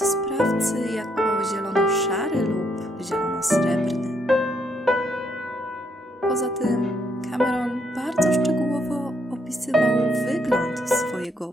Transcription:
0.00 0.35 E3 soft
0.00 0.36 G3 soft
0.00 0.36 B3 soft
0.00 0.41 G4 medium
0.00 0.42 A4 medium
0.39 2.32 A2 soft
0.39 2.33 E3 soft
0.39 2.33 C4 soft
0.39 1.20 B4 medium
1.17 1.78 A4 medium
1.75 3.16 G4 medium
2.34 2.69 A2 soft
2.34 2.69 E3 soft
2.34 2.70 C4 soft
3.11 3.20 A4 medium
3.50 6.59 B2 soft
3.50 6.59 E3 soft
3.50 6.59 G3 soft
3.50 4.25 D5 medium
4.29 4.84 C5 medium
4.87 6.28 B4 medium
6.23 7.44 G4 medium
6.63 7.76 B2 soft
6.63 7.76 G3 soft
6.63 7.76 B3 soft
7.40 8.21 B4 medium
8.18 8.70 B2 soft
8.18 8.71 F#3 soft
8.18 8.71 D#4 soft
8.18 9.31 D#5 medium
9.74 10.26 B2 soft
9.74 10.27 D#3 soft
9.74 10.27 A3 soft
9.74 10.48 D#5 medium
10.52 10.89 B4 medium
10.91 11.25 B4 medium

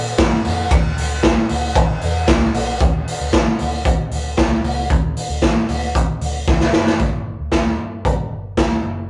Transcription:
0.00 0.15 A#2 medium
0.18 0.41 G2 medium
0.18 kick loud
0.18 snare loud
0.18 hi-hat pedal medium
0.18 ride medium
0.45 0.68 F2 medium
0.45 open hi-hat medium
0.71 0.93 D2 loud
0.71 kick loud
0.71 hi-hat pedal medium
0.71 ride medium
0.98 1.31 D2 medium
0.98 open hi-hat medium
1.23 kick loud
1.23 snare loud
1.23 hi-hat pedal medium
1.23 ride soft
1.49 1.72 D2 loud
1.49 open hi-hat medium
1.75 1.98 A1 medium
1.75 kick loud
1.75 hi-hat pedal medium
1.75 ride medium
2.01 2.24 E2 medium
2.01 open hi-hat medium
2.28 2.50 C#2 medium
2.28 kick loud
2.28 snare loud
2.28 hi-hat pedal medium
2.28 ride medium
2.54 2.77 B1 loud
2.54 open hi-hat medium
2.81 3.03 D2 loud
2.81 kick loud
2.81 closed hi-hat medium
3.08 open hi-hat medium
3.20 3.31 D2 medium
3.33 3.56 D3 loud
3.33 kick loud
3.33 snare loud
3.33 closed hi-hat medium
3.59 3.93 D2 medium
3.59 open hi-hat medium
3.85 kick loud
3.85 closed hi-hat medium
4.11 4.34 D2 loud
4.11 open hi-hat medium
4.37 4.60 C#2 medium
4.37 kick loud
4.37 snare loud
4.37 closed hi-hat medium
4.63 4.86 C#2 loud
4.63 open hi-hat medium
4.90 5.13 D2 loud
4.90 kick loud
4.90 closed hi-hat medium
5.17 open hi-hat medium
5.29 5.44 D2 loud
5.42 5.65 D3 medium
5.42 kick loud
5.42 snare loud
5.42 closed hi-hat medium
5.69 6.02 D2 loud
5.69 open hi-hat medium
5.95 kick loud
5.95 closed hi-hat medium
6.21 6.43 D2 medium
6.21 open hi-hat medium
6.47 6.70 C#2 medium
6.47 kick loud
6.47 snare medium
6.60 snare medium
6.73 6.95 F#1 medium
6.73 snare medium
6.86 snare medium
6.99 7.34 G1 loud
6.99 kick loud
6.99 closed hi-hat medium
7.39 7.50 D2 medium
7.52 kick medium
7.52 snare loud
7.52 closed hi-hat medium
7.78 8.01 G2 medium
8.05 8.27 G2 medium
8.05 kick loud
8.05 closed hi-hat medium
8.31 8.54 G1 medium
8.57 8.80 D2 medium
8.57 kick medium
8.57 snare loud
8.57 closed hi-hat medium
8.83 9.06 F#1 medium

